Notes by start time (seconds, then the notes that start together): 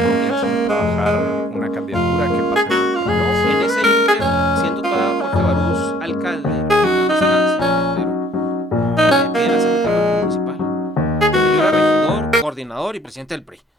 Already playing: A#3
0.04 G#3 A#3 C#4
0.30 C#4
0.42 G#3 A#3 C#4
0.69 G#3
0.79 F1
1.05 G#3
1.17 G#3 A#3 C#4
1.55 G#3 A#3 C#4
1.92 F1 F4
2.30 G#3 A#3 C#4
2.56 G#4
2.68 G#3 A#3 C#4 F#4
2.95 F4
3.05 F1 G#4
3.43 G#3 A#3 C#4
3.63 A#4
3.70 B4
3.82 G#3 A#3 C#4 A#4
4.08 G#4
4.19 F1 C#4
4.56 G#3 A#3 C#4
4.84 F4
4.94 G#3 A#3 C#4
5.21 C#4
5.33 F1 F2 C#4
5.70 G#3 A#3 C#4
6.07 G#3 A#3 C#4
6.44 D#2 D#3
6.70 G#4
6.83 F#3 C#4 D#4 F#4
7.09 D#4
7.21 F#3 C#4 D#4
7.59 A#1 C#4
7.96 F#3 C#4 D#4
8.33 F#3 C#4 D#4
8.71 A#1 A#2
8.97 D#4
9.08 F#3 C#4 D#4
9.34 A#3
9.45 F#3 A#3 C#4 D#4
9.84 A#1 G#3
10.22 F#3 C#4 D#4
10.59 F#3 C#4 D#4
10.96 D#2 D#3
11.21 G#4
11.33 D#3 G#3 B3 F#4
11.60 D#4
11.71 D#3 G#3 B3 D#4 F#4
12.09 D#2
12.33 A#4